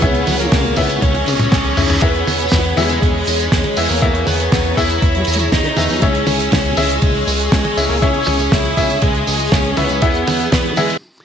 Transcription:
Already playing: lead electric guitar B3 B4, string machine G#4 C#5 C#6
0.02 analog synth bass C#2, grand piano C#4 E4 G#4 E5, kick, closed hi-hat, tambourine
0.15 closed hi-hat
0.27 analog synth bass C#2, open hi-hat, high tom, tambourine
0.39 lead electric guitar A#3 A#4, closed hi-hat, tambourine
0.52 analog synth bass C#2, kick, snare, closed hi-hat
0.65 closed hi-hat
0.76 analog synth bass C#2, lead electric guitar B3 B4, grand piano C#4 E4 G#4 E5, kick, open hi-hat, high tom, tambourine
0.89 closed hi-hat, tambourine
1.02 analog synth bass C#2, lead electric guitar C#4 C#5, kick, closed hi-hat, high tom, tambourine, reverse cymbal
1.15 closed hi-hat, high tom
1.26 analog synth bass C#2, open hi-hat, tambourine
1.40 closed hi-hat, mid tom, tambourine
1.52 analog synth bass C#2, lead electric guitar C#4 C#5, kick, snare, closed hi-hat, mid tom
1.65 closed hi-hat
1.77 analog synth bass C#2, grand piano C#4 E4 G#4 E5, mid tom, open hi-hat, tambourine
1.89 analog synth bass C#2, closed hi-hat, mid tom, tambourine
2.02 analog synth bass E2, grand piano B3 E4 G#4 E5, lead electric guitar B3 B4, string machine G#4 B5, kick, closed hi-hat, tambourine
2.15 closed hi-hat
2.27 analog synth bass E2, open hi-hat, high tom, tambourine
2.40 closed hi-hat, tambourine
2.52 analog synth bass E2, lead electric guitar B3 B4, kick, snare, closed hi-hat
2.65 closed hi-hat
2.77 analog synth bass E2, lead electric guitar G#3 G#4, grand piano B3 E4 G#4 E5, open hi-hat, high tom, tambourine
2.89 closed hi-hat, tambourine
3.02 analog synth bass E2, kick, closed hi-hat, tambourine
3.15 open hi-hat
3.27 analog synth bass E2, open hi-hat, tambourine
3.39 closed hi-hat, tambourine
3.52 analog synth bass E2, lead electric guitar G#3 G#4, kick, snare, closed hi-hat
3.64 closed hi-hat, high tom
3.77 analog synth bass E2, grand piano B3 E4 G#4 E5, open hi-hat, tambourine
3.89 analog synth bass E2, lead electric guitar A#3 A#4, tambourine
4.02 analog synth bass E2, grand piano B3 E4 G#4 E5, string machine A#5, kick, closed hi-hat, tambourine
4.15 closed hi-hat
4.27 analog synth bass E2, lead electric guitar B3 B4, open hi-hat, high tom, tambourine
4.40 closed hi-hat, tambourine
4.52 analog synth bass E2, kick, snare, closed hi-hat, tambourine
4.65 closed hi-hat
4.77 analog synth bass E2, grand piano B3 E4 G#4 E5, lead electric guitar E4 E5, kick, open hi-hat, tambourine
4.90 closed hi-hat, tambourine
5.02 analog synth bass E2, kick, closed hi-hat
5.15 closed hi-hat
5.27 analog synth bass E2, open hi-hat, tambourine
5.39 closed hi-hat, tambourine
5.52 analog synth bass E2, lead electric guitar D#4 D#5, kick, snare, closed hi-hat
5.64 closed hi-hat
5.77 analog synth bass E2, grand piano B3 E4 G#4 E5, open hi-hat, high tom, tambourine
5.89 analog synth bass E2, tambourine
6.02 analog synth bass C#2, grand piano C#4 E4 G#4 E5, lead electric guitar C#4 C#5, string machine C#6 E6, kick, closed hi-hat, tambourine
6.15 closed hi-hat
6.27 analog synth bass C#2, lead electric guitar C#4 C#5, open hi-hat, high tom, tambourine
6.40 closed hi-hat, tambourine
6.52 analog synth bass C#2, lead electric guitar C#4 C#5, kick, snare, closed hi-hat, tambourine
6.65 closed hi-hat
6.77 analog synth bass C#2, lead electric guitar G#3 G#4, grand piano C#4 E4 G#4 E5, open hi-hat, high tom, tambourine
6.89 closed hi-hat, tambourine
7.02 analog synth bass C#2, kick, closed hi-hat, tambourine
7.15 open hi-hat
7.27 analog synth bass C#2, open hi-hat, tambourine
7.39 closed hi-hat, tambourine
7.52 analog synth bass C#2, lead electric guitar G#3 G#4, kick, snare, closed hi-hat
7.65 closed hi-hat, high tom
7.77 analog synth bass C#2, grand piano C#4 E4 G#4 E5, open hi-hat, tambourine
7.89 analog synth bass C#2, lead electric guitar A#3 A#4, tambourine
8.02 analog synth bass C#2, grand piano C#4 E4 G#4 E5, lead electric guitar C#4 C#5, string machine D#6, kick, closed hi-hat, tambourine
8.14 closed hi-hat
8.27 analog synth bass C#2, lead electric guitar C#4 C#5, open hi-hat, high tom, tambourine
8.39 closed hi-hat, tambourine
8.52 analog synth bass C#2, lead electric guitar E4 E5, kick, snare, closed hi-hat
8.65 closed hi-hat
8.77 analog synth bass C#2, grand piano C#4 E4 G#4 E5, kick, open hi-hat, tambourine
8.90 closed hi-hat, tambourine
9.02 analog synth bass C#2, lead electric guitar G#3 G#4, kick, closed hi-hat, tambourine
9.15 closed hi-hat
9.27 analog synth bass C#2, open hi-hat, tambourine
9.39 closed hi-hat, tambourine
9.52 analog synth bass C#2, lead electric guitar C#4 C#5, kick, snare, closed hi-hat
9.64 closed hi-hat
9.77 analog synth bass C#2, lead electric guitar B3 B4, grand piano C#4 E4 G#4 E5, open hi-hat, high tom, tambourine
9.89 analog synth bass C#2, closed hi-hat, tambourine
10.02 analog synth bass E2, grand piano B3 E4 G#4 E5, string machine G#5, kick, closed hi-hat, tambourine
10.15 closed hi-hat
10.27 analog synth bass E2, open hi-hat, high tom, tambourine
10.40 closed hi-hat, tambourine
10.52 analog synth bass E2, lead electric guitar B3 B4, kick, snare, closed hi-hat
10.66 closed hi-hat
10.76 analog synth bass E2, lead electric guitar G#3 G#4, grand piano B3 E4 G#4 E5, open hi-hat, high tom, tambourine
10.90 closed hi-hat, tambourine

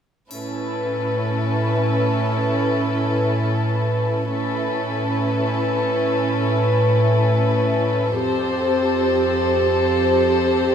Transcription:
0.31 cello section A2, viola section C#4 E4, violin section A4 B4, triangle
4.29 cello section A2, viola section C#4 E4, violin section A4 B4
8.18 cello section F2, viola section C4 G4, violin section A4 C5

